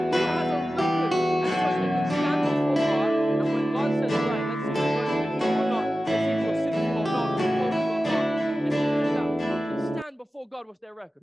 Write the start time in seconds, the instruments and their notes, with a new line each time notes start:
Already playing: tuba E2, nylon-string guitar E3 G3 B3 F#4, steel-string acoustic guitar F#4
0.12 nylon-string guitar E2 B2 E3 G3 B3 F#4, steel-string acoustic guitar B4
0.78 tuba E3, nylon-string guitar E3 G3 B3, steel-string acoustic guitar G4
1.10 tuba E2, steel-string acoustic guitar F#4
1.43 tuba B1, nylon-string guitar E2 B2 E3 B3 F#4
1.76 tuba F#2
2.10 nylon-string guitar E3 G3 B3 F#4, steel-string acoustic guitar D4
2.43 tuba D2, nylon-string guitar D4 E4
2.47 nylon-string guitar A3
2.76 nylon-string guitar D3 A3 D4 E4, steel-string acoustic guitar E4
3.29 tuba D2
3.43 nylon-string guitar D3 A3 D4 E4
3.75 tuba D2, nylon-string guitar D4 E4
3.80 nylon-string guitar A3
4.08 tuba E2, nylon-string guitar D3 A3 D4 E4
4.41 tuba C#2
4.61 tuba C#2
4.74 tuba D2, nylon-string guitar D3 A3 D4 E4, steel-string acoustic guitar A4
5.06 tuba E2, nylon-string guitar A3 D4 E4
5.27 tuba D2
5.39 tuba A1, nylon-string guitar A2 E3 A3 C#4 E4, steel-string acoustic guitar F#4
5.72 nylon-string guitar A3 C#4 E4
6.05 nylon-string guitar A2 E3 A3 C#4 E4, tuba A2, steel-string acoustic guitar E4
6.38 tuba A1, nylon-string guitar A3 C#4 E4
6.72 tuba E2, nylon-string guitar E3 A3 C#4 E4, steel-string acoustic guitar E4
7.05 tuba C#2, steel-string acoustic guitar G4
7.37 nylon-string guitar A2 E3 A3 C#4 E4, steel-string acoustic guitar F#4
7.71 nylon-string guitar A3 C#4 E4, steel-string acoustic guitar E4
8.04 tuba D2, nylon-string guitar D3 A3 D4 E4, steel-string acoustic guitar E4
8.37 nylon-string guitar A3 D4 E4
8.56 tuba D2, steel-string acoustic guitar D4
8.70 nylon-string guitar D3 A3 D4 E4, steel-string acoustic guitar D4
9.03 tuba E2, nylon-string guitar A3 D4 E4
9.39 nylon-string guitar A3 D4 E4
9.69 tuba C#2